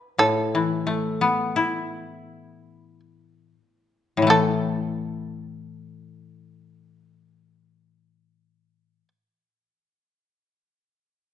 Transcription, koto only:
0.18 3.56 A2 soft
0.55 3.52 E3 soft
0.87 3.91 A3 soft
1.21 4.30 B3 soft
1.56 4.69 E4 soft
4.17 8.99 A2 soft
4.22 9.04 E3 soft
4.27 9.09 A3 soft

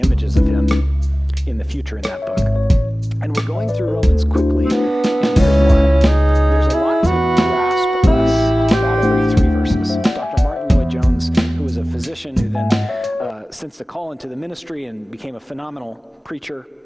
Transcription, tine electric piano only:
0.35 0.77 G#3 medium
0.35 0.77 C#4 medium
0.35 0.77 D#4 medium
0.35 0.77 E4 medium
0.35 0.78 B4 medium
2.03 2.21 C#5 medium
2.22 2.54 C#5 medium
2.22 2.54 E5 medium
2.56 2.87 C#5 medium
3.55 3.69 C5 soft
3.55 3.69 E5 medium
3.69 3.88 B4 medium
3.69 3.87 D5 medium
3.87 4.20 A4 medium
3.87 4.20 C5 medium
4.35 4.84 A3 medium
4.35 4.84 D4 medium
4.35 4.85 E4 medium
4.35 4.84 F#4 medium
4.35 4.85 C5 medium
5.36 5.85 G#3 medium
5.36 5.85 C#4 medium
5.36 5.86 E4 medium
5.36 5.86 B4 medium
5.36 5.85 D#5 medium
8.03 8.28 A3 medium
8.03 8.28 C4 medium
8.03 8.28 E4 medium
8.03 8.28 G4 medium
8.03 8.29 C5 medium
9.03 9.97 A3 medium
9.03 9.98 D4 medium
9.03 9.98 E4 medium
9.03 9.70 C5 medium
9.03 9.98 F#5 medium
9.89 10.03 C5 medium
9.89 10.03 E5 medium
10.04 10.22 D5 medium
10.04 10.22 F#5 medium
10.22 10.36 E5 medium
10.22 10.36 G#5 medium
10.37 10.55 D5 medium
10.37 10.55 F#5 medium
10.56 10.88 C5 medium
10.56 10.87 E5 medium
12.55 12.69 E5 medium
12.55 12.69 G#5 medium
12.70 12.88 D#5 medium
12.70 12.88 F#5 medium
12.89 13.02 C#5 medium
12.89 13.02 E5 medium
13.04 13.22 C#5 medium
13.22 13.30 B4 medium
13.22 13.30 D#5 medium

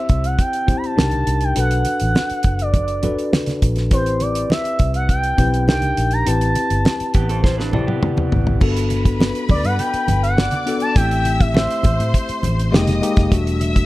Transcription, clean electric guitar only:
7.15 7.29 B3 soft
7.15 7.28 G4 medium
7.29 7.43 C4 medium
7.29 7.43 A4 medium
7.44 7.58 E4 medium
7.44 7.58 C5 medium
7.58 7.72 D4 medium
7.58 7.72 B4 medium
7.73 7.87 C4 medium
7.73 7.87 A4 medium
7.87 8.58 B3 soft
7.87 8.57 G4 medium

